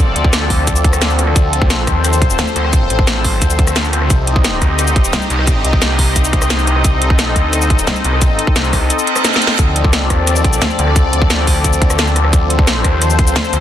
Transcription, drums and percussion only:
0.16 closed hi-hat
0.24 kick
0.33 snare, closed hi-hat, shaker
0.50 kick, open hi-hat, shaker
0.67 kick, closed hi-hat, shaker
0.76 shaker
0.84 kick, closed hi-hat
0.93 cross-stick, shaker
1.02 snare, closed hi-hat, shaker
1.10 shaker
1.19 cross-stick, closed hi-hat, shaker
1.27 cross-stick
1.36 kick, closed hi-hat, shaker
1.53 closed hi-hat
1.62 kick
1.70 snare, closed hi-hat, shaker
1.87 kick, cross-stick, closed hi-hat, shaker
2.04 cross-stick, closed hi-hat, shaker
2.13 shaker
2.22 kick, closed hi-hat
2.30 shaker
2.39 snare, closed hi-hat, shaker
2.47 shaker
2.56 closed hi-hat, shaker
2.64 cross-stick
2.73 kick, closed hi-hat, shaker
2.90 closed hi-hat
2.99 kick
3.07 snare, closed hi-hat, shaker
3.24 kick, open hi-hat, shaker
3.42 kick, closed hi-hat, shaker
3.50 shaker
3.59 kick, closed hi-hat
3.67 cross-stick, shaker
3.76 snare, closed hi-hat, shaker
3.84 shaker
3.93 cross-stick, closed hi-hat, shaker
4.02 cross-stick
4.10 kick, closed hi-hat, shaker
4.27 closed hi-hat
4.36 kick
4.45 snare, closed hi-hat, shaker
4.62 kick, cross-stick, closed hi-hat, shaker
4.79 cross-stick, closed hi-hat, shaker
4.87 shaker
4.96 kick, closed hi-hat
5.05 shaker
5.13 snare, closed hi-hat, shaker
5.22 shaker
5.30 closed hi-hat, shaker
5.39 cross-stick
5.47 kick, closed hi-hat, shaker
5.65 closed hi-hat
5.73 kick
5.82 snare, closed hi-hat, shaker
5.99 kick, open hi-hat, shaker
6.16 kick, closed hi-hat, shaker
6.25 shaker
6.33 kick, closed hi-hat
6.42 cross-stick, shaker
6.50 snare, closed hi-hat, shaker
6.59 shaker
6.67 cross-stick, closed hi-hat, shaker
6.76 cross-stick
6.84 kick, closed hi-hat, shaker
7.02 closed hi-hat
7.10 kick
7.19 snare, closed hi-hat, shaker
7.36 kick, closed hi-hat, shaker
7.53 cross-stick, closed hi-hat, shaker
7.62 shaker
7.70 kick, closed hi-hat
7.79 shaker
7.87 snare, closed hi-hat, shaker
7.96 shaker
8.04 closed hi-hat, shaker
8.13 cross-stick
8.22 kick, closed hi-hat, shaker
8.39 closed hi-hat
8.47 kick
8.56 snare, closed hi-hat, shaker
8.64 shaker
8.73 kick, cross-stick, open hi-hat, shaker
8.90 closed hi-hat, shaker
8.99 shaker
9.07 closed hi-hat
9.16 cross-stick, shaker
9.25 snare, closed hi-hat, shaker
9.33 snare, shaker
9.42 closed hi-hat, shaker
9.47 snare
9.59 kick, closed hi-hat, shaker
9.76 closed hi-hat
9.84 kick
9.93 snare, closed hi-hat, shaker
10.10 kick, cross-stick, closed hi-hat, shaker
10.27 cross-stick, closed hi-hat, shaker
10.36 shaker
10.44 kick, closed hi-hat
10.53 shaker
10.62 snare, closed hi-hat, shaker
10.70 shaker
10.79 closed hi-hat, shaker
10.87 cross-stick
10.96 kick, closed hi-hat, shaker
11.13 closed hi-hat
11.22 kick
11.30 snare, closed hi-hat, shaker
11.47 kick, open hi-hat, shaker
11.64 kick, closed hi-hat, shaker
11.73 shaker
11.82 kick, closed hi-hat
11.90 cross-stick, shaker
11.99 snare, closed hi-hat, shaker
12.07 shaker
12.16 cross-stick, closed hi-hat, shaker
12.24 cross-stick
12.33 kick, closed hi-hat, shaker
12.50 closed hi-hat
12.59 kick
12.67 snare, closed hi-hat, shaker
12.84 kick, cross-stick, closed hi-hat, shaker
13.02 cross-stick, closed hi-hat, shaker
13.10 shaker
13.19 kick, closed hi-hat
13.27 shaker
13.36 snare, closed hi-hat, shaker
13.44 shaker
13.53 closed hi-hat, shaker

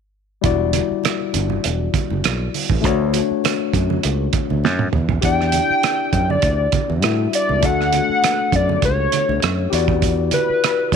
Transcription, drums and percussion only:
0.44 kick, closed hi-hat, muted conga
0.73 closed hi-hat, muted conga, high conga
1.03 cross-stick, closed hi-hat, muted conga
1.34 closed hi-hat, muted conga, low conga
1.50 high conga
1.64 closed hi-hat
1.94 kick, closed hi-hat, muted conga, high conga
2.10 high conga
2.24 cross-stick, closed hi-hat
2.54 open hi-hat, high conga
2.70 kick, low conga
2.84 kick, closed hi-hat, muted conga
3.13 closed hi-hat, high conga
3.44 cross-stick, closed hi-hat, muted conga
3.74 kick, closed hi-hat, low conga
3.90 high conga
4.03 closed hi-hat, muted conga
4.33 kick, closed hi-hat, muted conga, high conga
4.50 high conga
4.64 snare, muted conga
4.79 high tom
4.93 mid tom, muted conga, high conga
5.09 floor tom, low conga
5.22 kick, closed hi-hat, muted conga
5.41 cross-stick
5.52 closed hi-hat, high conga
5.83 cross-stick, closed hi-hat
6.13 kick, closed hi-hat, muted conga, low conga
6.30 high conga
6.42 kick, closed hi-hat
6.72 kick, closed hi-hat, muted conga, high conga
6.90 high conga
7.02 cross-stick, closed hi-hat, muted conga
7.33 closed hi-hat
7.49 low conga
7.63 kick, closed hi-hat, muted conga
7.81 cross-stick
7.92 closed hi-hat, high conga
8.23 cross-stick, closed hi-hat, muted conga
8.52 kick, closed hi-hat, muted conga, low conga
8.69 high conga
8.82 kick, closed hi-hat
9.12 closed hi-hat, muted conga, high conga
9.29 high conga
9.42 cross-stick, closed hi-hat, muted conga
9.73 closed hi-hat
9.88 kick, low conga
10.02 kick, closed hi-hat, muted conga
10.31 closed hi-hat, muted conga, high conga
10.64 cross-stick, closed hi-hat
10.92 kick, closed hi-hat

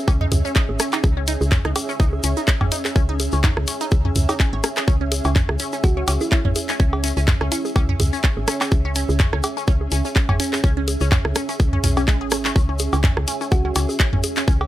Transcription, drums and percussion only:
0.08 kick, cowbell, shaker
0.21 mid tom
0.32 closed hi-hat, mid tom, low bongo, shaker
0.45 shaker
0.56 kick, clap, shaker
0.69 low bongo
0.80 cross-stick, closed hi-hat, shaker
0.92 clap, cowbell, shaker
1.04 kick, low bongo, shaker
1.27 closed hi-hat, shaker
1.41 low bongo, shaker
1.52 kick, clap, mid tom, shaker
1.65 cross-stick
1.76 closed hi-hat, cowbell, low bongo, shaker
1.89 shaker
2.00 kick, shaker
2.13 low bongo
2.24 closed hi-hat, shaker
2.37 shaker
2.48 kick, clap, low bongo, shaker
2.61 mid tom, cowbell
2.72 closed hi-hat, shaker
2.85 clap, low bongo, shaker
2.96 kick, shaker
3.20 closed hi-hat, low bongo, shaker
3.32 shaker
3.44 kick, clap, closed hi-hat, mid tom, cowbell, shaker
3.57 cross-stick, low bongo
3.67 closed hi-hat, shaker
3.81 closed hi-hat, shaker
3.91 kick, low bongo, shaker
4.05 mid tom
4.16 closed hi-hat, mid tom, shaker
4.29 cowbell, low bongo, shaker
4.40 kick, clap, shaker
4.64 cross-stick, closed hi-hat, low bongo, shaker
4.76 clap, shaker
4.88 kick, shaker
5.12 closed hi-hat, low bongo, shaker
5.24 cowbell, shaker
5.36 kick, clap, mid tom, shaker
5.49 cross-stick, low bongo
5.59 closed hi-hat, shaker
5.73 shaker
5.84 kick, low bongo, shaker
6.08 closed hi-hat, cowbell, shaker
6.21 low bongo, shaker
6.32 kick, clap, shaker
6.45 mid tom
6.56 closed hi-hat, low bongo, shaker
6.69 clap, shaker
6.80 kick, shaker
6.93 cowbell, low bongo
7.04 closed hi-hat, shaker
7.17 shaker
7.28 kick, clap, mid tom, low bongo, shaker
7.41 cross-stick
7.52 closed hi-hat, shaker
7.65 low bongo, shaker
7.76 kick, cowbell, shaker
7.89 mid tom
8.00 closed hi-hat, mid tom, low bongo, shaker
8.13 shaker
8.23 kick, clap, shaker
8.37 low bongo
8.48 cross-stick, closed hi-hat, shaker
8.61 clap, cowbell, shaker
8.71 kick, low bongo, shaker
8.95 closed hi-hat, shaker
9.09 low bongo, shaker
9.20 kick, clap, mid tom, shaker
9.33 cross-stick
9.43 closed hi-hat, cowbell, low bongo, shaker
9.57 shaker
9.68 kick, shaker
9.81 low bongo
9.92 closed hi-hat, shaker
10.05 shaker
10.16 kick, clap, low bongo, shaker
10.29 mid tom, cowbell
10.40 closed hi-hat, shaker
10.53 clap, low bongo, shaker
10.64 kick, shaker
10.88 closed hi-hat, low bongo, shaker
11.01 shaker
11.12 kick, clap, mid tom, cowbell, shaker
11.25 cross-stick, low bongo
11.35 cross-stick, closed hi-hat, shaker
11.49 closed hi-hat, shaker
11.60 kick, low bongo, shaker
11.73 mid tom
11.84 closed hi-hat, mid tom, shaker
11.97 cowbell, low bongo, shaker
12.08 kick, clap, shaker
12.31 cross-stick, closed hi-hat, low bongo, shaker
12.45 clap, shaker
12.56 kick, shaker
12.79 closed hi-hat, low bongo, shaker
12.93 cowbell, shaker
13.04 kick, clap, mid tom, shaker
13.17 cross-stick, low bongo
13.28 closed hi-hat, shaker
13.41 shaker
13.52 kick, low bongo, shaker
13.76 closed hi-hat, cowbell, shaker
13.89 low bongo, shaker
14.00 kick, clap, shaker
14.13 mid tom
14.24 closed hi-hat, low bongo, shaker
14.36 clap, shaker
14.48 kick, shaker
14.61 cowbell, low bongo

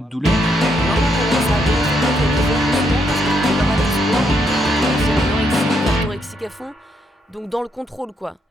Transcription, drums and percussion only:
0.26 kick, crash
0.43 crash
0.61 snare, crash
0.78 kick, crash
0.96 kick, crash
1.13 crash
1.31 snare, crash
1.48 kick, crash
1.66 kick, crash
1.84 crash
2.02 snare, crash
2.19 kick, crash
2.37 kick, crash
2.55 crash
2.72 snare, crash
2.89 kick, crash
3.08 crash
3.25 crash
3.43 snare, crash
3.60 kick, crash
3.78 kick, crash
3.96 crash
4.12 snare, crash
4.29 kick, crash
4.47 crash
4.65 crash
4.82 snare, crash
4.99 kick, crash
5.17 kick, snare
5.52 snare
5.69 snare
5.86 kick, crash

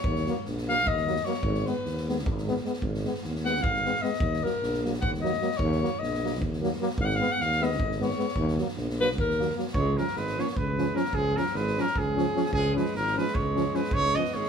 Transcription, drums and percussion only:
0.04 kick
0.15 snare
0.26 snare
0.45 snare
0.57 snare
0.68 snare
0.77 snare
0.87 kick
0.97 snare
1.07 snare
1.16 snare
1.25 snare
1.33 snare
1.43 kick
1.54 snare
1.66 snare
1.85 snare
1.97 snare
2.09 snare
2.18 snare
2.26 kick
2.37 snare
2.47 snare
2.56 snare
2.65 snare
2.73 snare
2.82 kick
2.94 snare
3.05 snare
3.14 snare
3.23 snare
3.35 snare
3.45 snare
3.55 snare
3.64 kick
3.74 snare
3.85 snare
3.94 snare
4.03 snare
4.13 snare
4.20 kick
4.33 snare
4.45 snare
4.63 snare
4.73 snare
4.85 snare
4.94 snare
5.03 kick
5.14 snare
5.25 snare
5.33 snare
5.41 snare
5.51 snare
5.59 kick
5.71 snare
5.84 snare
6.03 snare
6.14 snare
6.26 snare
6.34 snare
6.42 kick
6.53 snare
6.63 snare
6.72 snare
6.82 snare
6.90 snare
6.98 kick
7.10 snare
7.22 snare
7.40 snare
7.51 snare
7.62 snare
7.71 snare
7.80 kick
7.91 snare
8.01 snare
8.10 snare
8.19 snare
8.28 snare
8.36 kick
8.47 snare
8.58 snare
8.68 snare
8.77 snare
8.90 snare
9.01 snare
9.10 snare
9.18 kick
9.30 snare
9.40 snare
9.49 snare
9.58 snare
9.67 snare
9.74 kick
9.97 snare
10.07 snare
10.16 snare
10.27 snare
10.38 snare
10.47 snare
10.57 kick
10.78 snare
10.96 snare
11.04 snare
11.13 kick
11.37 snare
11.46 snare
11.55 snare
11.67 snare
11.77 snare
11.87 snare
11.96 kick
12.18 snare
12.36 snare
12.45 snare
12.53 kick
12.77 snare
12.85 snare
12.95 snare
13.07 snare
13.18 snare
13.27 snare
13.35 kick
13.56 snare
13.74 snare
13.83 snare
13.91 kick
14.03 snare
14.14 snare
14.24 snare
14.32 snare
14.44 snare

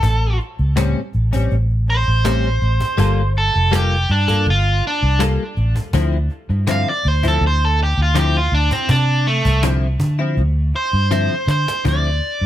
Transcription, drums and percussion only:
0.03 cajon bass
0.40 cajon slap
0.59 cajon slap
0.77 cajon slap
1.13 cajon slap
1.33 cajon bass
1.51 cajon slap
1.70 cajon slap
1.88 cajon slap
2.25 cajon slap
2.61 cajon slap
2.81 cajon bass
2.98 cajon bass
3.36 cajon slap
3.73 cajon slap
4.09 cajon slap
4.28 cajon bass
4.46 cajon slap
4.83 cajon slap
5.20 cajon slap
5.57 cajon slap
5.76 cajon bass
5.93 cajon bass
6.30 cajon slap
6.50 cajon slap
6.67 cajon slap
7.04 cajon slap
7.23 cajon bass
7.41 cajon slap
7.60 cajon slap
7.78 cajon slap
8.15 cajon slap
8.52 cajon slap
8.71 cajon bass, cajon slap
8.89 cajon bass
9.26 cajon slap
9.45 cajon bass
9.63 cajon slap
10.00 cajon bass
10.37 cajon slap
10.74 cajon slap
11.11 cajon slap
11.48 cajon slap
11.68 cajon slap
11.85 cajon bass
12.23 cajon slap

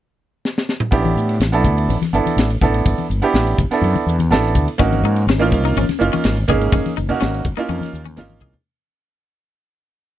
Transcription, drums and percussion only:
0.45 snare
0.58 snare
0.69 snare
0.80 mid tom
0.92 kick, ride
1.05 ride, high conga
1.17 hi-hat pedal
1.29 ride
1.40 snare, ride
1.53 ride
1.64 kick, hi-hat pedal, low conga
1.78 ride
1.89 ride, high conga
2.02 snare, ride, high conga
2.14 hi-hat pedal
2.26 ride, high conga
2.38 snare, ride
2.50 ride
2.61 kick, hi-hat pedal, low conga
2.74 ride
2.86 kick, ride
2.98 ride, high conga
3.10 hi-hat pedal
3.22 ride
3.34 snare, ride
3.47 ride
3.58 kick, hi-hat pedal, low conga
3.71 snare, ride
3.83 ride, high conga
3.95 ride, high conga
4.08 hi-hat pedal
4.19 ride, high conga
4.32 snare, ride
4.44 snare, ride
4.55 kick, hi-hat pedal, low conga
4.68 ride
4.79 kick, ride
4.92 ride, high conga
5.04 hi-hat pedal
5.16 ride
5.29 snare, ride
5.41 ride
5.52 kick, hi-hat pedal, low conga
5.65 snare, ride
5.77 ride, high conga
5.89 snare, ride, high conga
6.00 hi-hat pedal
6.13 ride, high conga
6.24 snare, ride
6.37 ride
6.49 kick, hi-hat pedal, low conga
6.61 ride
6.72 kick, ride
6.86 ride, high conga
6.97 hi-hat pedal
7.09 ride, low conga
7.21 snare, ride
7.34 ride
7.45 kick, hi-hat pedal, low conga
7.58 ride
7.69 ride, high conga
7.81 snare, ride, high conga
7.94 hi-hat pedal
8.06 ride, high conga
8.17 snare, ride, high conga
8.29 ride, high conga
8.41 kick, hi-hat pedal, low conga
8.53 ride, low conga

